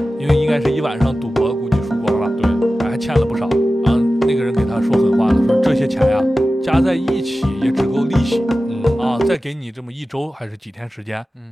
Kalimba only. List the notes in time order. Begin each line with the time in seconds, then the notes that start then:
Already playing: G3 A#3
0.29 A#4
0.48 A#3
0.66 G4
1.00 A#3
1.37 G4
1.72 G3
1.91 A#3
2.07 G3 G4
2.25 A#3
2.43 G3 A#3
2.62 A#4
2.80 A#3
3.15 A#4
3.34 A#3
3.51 G4
3.87 A#3
4.21 G4
4.57 G3
4.76 A#3
4.93 G3 G4
5.13 A#3
5.29 G3 C4
5.49 C5
5.65 C4
6.01 C5
6.20 C4
6.37 G4
6.73 C4
7.08 G4
7.42 G3
7.61 C4
7.77 G3 G4
7.96 A#3
8.13 G3 A#3
8.32 A#4
8.49 A#3
8.84 A#4
9.02 A#3
9.20 G4